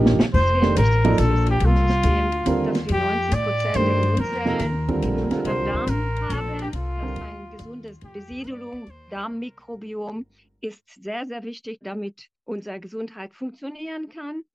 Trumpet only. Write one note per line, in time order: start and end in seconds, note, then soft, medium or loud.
0.34 0.73 C5 medium
0.78 1.21 A#4 medium
1.20 1.48 A4 medium
1.50 1.67 G4 medium
1.65 2.77 F4 loud
2.92 3.36 G4 loud
3.34 3.77 D5 loud
3.76 4.18 C5 loud
4.20 5.00 A#4 loud
5.47 5.91 C5 medium
5.89 6.34 A#4 medium
6.33 6.60 A4 medium
6.62 6.68 G4 medium
6.76 7.85 F4 medium
8.04 8.50 G4 loud
8.48 8.92 D5 loud
8.90 9.21 C5 loud
9.19 10.03 A#4 medium